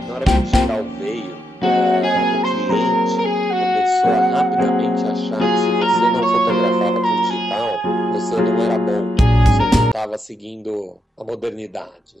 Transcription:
Already playing: C3 F3 A#3 D4 C5
0.26 C2 A#3 C4 F4 G4 A#4 C5 G5, kick, snare
0.53 C2 A#3 C4 F4 G4 A#4 C5 G5, kick, snare
0.79 D#3 C#4 G4
1.62 F#3 A#3 C4 F#4 G#4 F#5
2.03 G#4 G#5
2.15 F#3 A#3 C4 A#4
2.44 C5 C6
2.69 F#3 A#3 C4 G#4 A#4 A#5
3.17 A#4 A#5
3.24 G#4 G#5
3.50 F#4 F#5
4.04 F#3 A#3 C4 G#4
4.58 F#3 A#3 C4 G#4
5.40 F#3 A#3 F4 G#4 G#5
5.81 A#4 A#5
5.94 F#3 A#3 F4 A#4
6.22 C#5 C#6
6.48 F#3 A#3 F4 A#4 C5 C6
7.03 A#4 A#5
7.30 G#4 G#5
7.84 F#3 A#3 F4 G#4
8.37 F#3 A#3 F4 G#4
9.18 A#1 F#3 A#3 D4 G#4 G#5, kick, closed hi-hat
9.46 G#1, kick, closed hi-hat
9.60 A#4 A#5, muted upright bass stroke
9.71 A#2 F#3 A#3 D4 G#4, snare, closed hi-hat

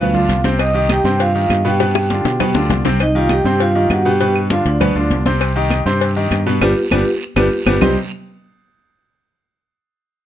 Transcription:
Already playing: D2 F4 F5
0.00 B2 B3 B4
0.14 D3 D4 F4, high conga, low conga, maracas
0.29 C2, cowbell, high conga, short guiro, maracas
0.44 C3 C4 C5, cowbell, high conga, short guiro, maracas
0.59 D#5 D#6, cowbell, high conga, long guiro, claves, maracas
0.74 D#3 D#4 G4, high conga, maracas
0.89 G4 G5, cowbell, high conga, short guiro, claves, maracas
1.04 G2 C3 C4 C5, high conga, short guiro, maracas
1.20 F4 F5, cowbell, high conga, long guiro, maracas
1.35 D#3 D#4 G4, high conga, maracas
1.49 G2, cowbell, high conga, short guiro, claves, maracas
1.65 B2 B3 G4 B4 G5, short guiro, maracas
1.80 B2 B3 B4, cowbell, high bongo, high conga, long guiro, maracas
1.95 high bongo, high conga, claves, maracas
2.10 D3 D4 F4, cowbell, high conga, short guiro, maracas
2.25 B2, cowbell, low bongo, short guiro, maracas
2.40 B2 B3 B4, cowbell, low bongo, high conga, low conga, long guiro, claves, maracas
2.54 D2 D3 D4 F4, low bongo, high conga, maracas
2.70 C2, cowbell, low bongo, high conga, short guiro, maracas
2.85 C3 C4 C5, cowbell, low bongo, low conga, short guiro, maracas
3.00 D#4 D#5, cowbell, high conga, claves, maracas
3.15 D#3 D#4 F4 G4 F5, high conga, maracas
3.29 G4 G5, cowbell, high conga, claves, maracas
3.44 G2 C3 C4 C5, high conga, maracas
3.60 F4 F5, cowbell, high conga, maracas
3.75 D#3 D#4 G4, high conga, maracas
3.90 G2 F#4 F#5, cowbell, high conga, claves, maracas
4.05 B2 B3 G4 B4 G5, maracas
4.20 B2 B3 B4, cowbell, high conga, maracas
4.36 high conga, claves, maracas
4.50 D3 D4 F4 F5, cowbell, high conga, maracas
4.65 D2 D4 D5, cowbell, maracas
4.80 B2 B3 B4, cowbell, high conga, low conga, claves, maracas
4.95 D2 D3 D4 F4, high conga, maracas
5.10 C2, cowbell, high conga, maracas
5.26 C3 C4 C5, cowbell, high conga, maracas
5.41 cowbell, high conga, long guiro, claves, maracas
5.56 D#3 D#4 G4, high conga, maracas
5.70 cowbell, high conga, short guiro, claves, maracas
5.86 G2 C3 C4 C5, high conga, short guiro, maracas
6.01 cowbell, high conga, long guiro, maracas
6.16 D#3 D#4 G4, high conga, maracas
6.31 G2, cowbell, high conga, short guiro, claves, maracas
6.46 B2 B3 B4, short guiro, maracas
6.61 G1 G3 B3 D4 F4 G4 B4, cowbell, high conga, long guiro, claves, maracas
6.91 G1 G3 B3 D4 F4 G4 B4, cowbell, high conga, long guiro, claves, maracas
7.36 G1 G3 B3 D4 F4 G4 B4, cowbell, high conga, long guiro, claves, maracas
7.66 G1 G3 B3 D4 F4 G4 B4, cowbell, high conga, long guiro, claves, maracas
7.81 C2 C3 G3 C4 D#4 G4 C5, low bongo, low conga, long guiro, claves, maracas

